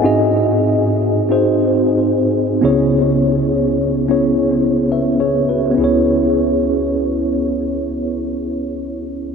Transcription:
<<
  \new Staff \with { instrumentName = "Tine electric piano" } { \time 6/8 \key cis \minor \tempo 4. = 39 << { gis''16 r2 r8. | r2 r16 <b' e''>16 <gis' cis''>16 <fis' b'>16~ | <fis' b'>16 r2 r8. | } \\ { <bis dis' fis' gis' dis''>4 r8 <bis dis' fis' gis' bis'>4 r8 | <b cis' e' gis' cis''>4 r8 <b cis' e' gis' cis''>4 r8 | <b cis' e' gis' cis''>2. | } >> }
  \new Staff \with { instrumentName = "Tine electric piano" } { \clef bass \time 6/8 \key cis \minor gis,2. | <cis, cis>2. | cis,2. | }
>>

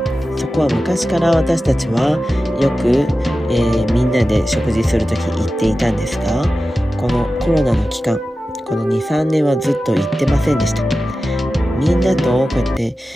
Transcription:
<<
  \new Staff \with { instrumentName = "Soft synth lead" } { \time 4/4 \key a \minor \tempo 4 = 94 c''16 g'8. a'16 b'16 c''4 r8 c''8 d''8~ | d''16 a'8 c''8. d''8 d''4 c''8 d''8~ | d''16 a'8. b'16 c''16 d''4 r8 b'8 c''8 | b'8 b'8 a'8 g'4. b'8 d''8 |
e''8. d''8. c''8 a'8 b'8 b'8 d''8 | }
  \new Staff \with { instrumentName = "Analog synth pad" } { \time 4/4 \key a \minor r1 | r1 | r1 | r1 |
<a c' g'>1 | }
  \new Staff \with { instrumentName = "Clean electric guitar" } { \time 4/4 \key a \minor <c g b e'>8 <g b e'>8 <c g b e'>8 <g e'>8 <c g e'>8 <g b e'>8 <c g e'>8 <f a d'>8 | <b, f a d'>8 <f a d'>8 <b, f a d'>8 <f a d'>8 <b, f a d'>8 <f a d'>8 <b, f a d'>8 <b d' g'>8 | <e b d' g'>8 <b d' g'>8 <e b d' g'>8 <b d' g'>8 <e b d' g'>8 <b d' g'>8 <e b d' g'>8 <d' g'>8 | r1 |
<a, g c' e'>8 <g c' e'>8 <a, g c' e'>8 <g c' e'>8 <a, g c' e'>8 <g c' e'>8 <a, g c' e'>8 <g c' e'>8 | }
  \new Staff \with { instrumentName = "Analog synth bass" } { \clef bass \time 4/4 \key a \minor c,8. d,16 e,8 c,8 c8 c,8 c,8 b,,8 | b,,8. c,16 d,8 b,,8 b,8 b,,8 d,8 e,8~ | e,8. g,,16 a,,8 b,,8 e,8 g,8 g,,8 g,,8 | r1 |
a,,8 a,,4 c,8 e,8 c,4 gis,,8 | }
  \new DrumStaff \with { instrumentName = "Drums" } \drummode { \time 4/4 <hh bd>16 hh16 hh16 hh16 <hh sn>8 hh16 hh16 <hh bd>8 <hh bd>16 hh16 <hh sn>8 <hh bd sn>16 hh16 | hh16 hh16 hh16 <hh bd>16 <hh sn>8 hh16 hh16 <hh bd>8 <hh bd>16 <hh bd>16 <hh sn>8 <hh bd sn>16 hh16 | hh16 hh16 hh16 hh16 <hh sn>8 hh16 hh16 <hh bd>8 <hh bd>16 hh16 <hh sn>8 <hh sn>16 hh16 | <bd sn>4 r4 r4 sn8 sn16 sn16 |
<hh bd>16 hh16 hh16 hh16 <hh sn>8 hh16 hh16 <hh bd>8 <hh bd>16 hh16 <hh sn>8 <hh sn>16 hh16 | }
>>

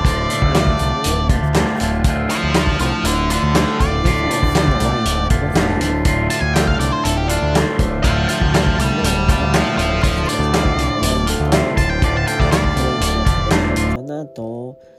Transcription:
<<
  \new Staff \with { instrumentName = "Lead electric guitar" } { \time 4/4 \key d \minor \tempo 4 = 120 d''2~ d''8 r4. | r8 <c'' f''>8 <c'' f''>8 <c'' f''>8 <a' d''>8 <a' d''>8 <a' d''>8 d''8~ | d''2~ d''8 r4. | r8 a''16 gis''16 g''16 f''16 d''16 c''16 a'16 g'16 d'8 r4 |
<f'' a''>8 <f'' a''>8 <f'' a''>8 <d'' g''>8 <d'' g''>8 <d'' g''>8 <c'' f''>8 <c'' f''>8 | <c'' f''>8 d''2 r4 a''16 g''16 | d''16 a''16 g''16 d''16 d''2 r4 | }
  \new Staff \with { instrumentName = "Clean electric guitar" } { \time 4/4 \key d \minor <d, a, d a f'>8 <d a f'>8 <a, d a f'>4. <d a f'>8 <d, a, d a f'>8 <d a f'>8 | <d, a, d a f'>8 <d a f'>8 <a, d a f'>4. <d a f'>8 <d, a, d a f'>8 <d a f'>8 | <d, a, d a f'>8 <d a f'>8 <a, d a f'>4. <d a f'>8 <d, a, d a f'>8 <d a f'>8 | <d, a, d a f'>8 <d a f'>8 <a, d a f'>4. <d a f'>8 <d, a, d a f'>8 <d a f'>8 |
<d, a, d a f'>8 <d a f'>8 <a, d a f'>4. <d a f'>8 <d, a, d a f'>8 <d a f'>8 | <d, a, d a f'>8 <d a f'>8 <a, d a f'>4. <d a f'>8 <d, a, d a f'>8 <d a f'>8 | <d, a, d a f'>8 <d a f'>8 <a, d a f'>4. <d a f'>8 <d, a, d a f'>8 <d a f'>8 | }
  \new Staff \with { instrumentName = "Picked electric bass" } { \clef bass \time 4/4 \key d \minor r8. d,8. c,16 r16 d,,8. d,8 r16 d,,8 | d,,8 r16 d,8. c,16 r16 d,,8. d,8 r16 d,,8 | d,,8 r16 d,8. c,16 r16 d,,8 f,,8 e,,8 d,,8 | d,,8 r16 d,8. c,16 r16 d,,8. d,8 r16 d,,8 |
d,,8 r16 d,8. c,16 r16 d,,8. d,8 r16 d,,8 | d,,8 r16 d,8. c,16 r16 d,,8. d,8 r16 d,,8 | d,,8 r16 d,8. c,16 r16 d,,8 f,,8 e,,8 d,,8 | }
  \new DrumStaff \with { instrumentName = "Drums" } \drummode { \time 4/4 <hh bd>8 hh16 bd16 <hh sn>16 bd16 hh8 hh8 <hh bd>8 <hh sn>8 hh8 | <hh bd>8 hh8 <hh sn>16 <bd sn>16 hh8 hh8 hh8 <hh sn>8 <hh bd>8 | <hh bd>8 hh16 bd16 <hh sn>16 bd16 hh8 hh8 <hh bd>8 <hh sn>8 hh8 | <hh bd>8 hh8 <hh sn>16 bd16 hh8 hh8 hh8 <hh sn>8 <hh bd>8 |
<hh bd>8 hh16 bd16 <hh sn>16 bd16 hh8 hh8 <hh bd>8 <hh sn>8 hh8 | <hh bd>8 hh8 <hh sn>16 bd16 hh8 hh8 hh8 <hh sn>8 <hh bd>8 | <hh bd>8 hh16 <bd sn>16 <hh sn>16 bd16 hh8 hh8 <hh bd>8 <hh sn>8 hh8 | }
>>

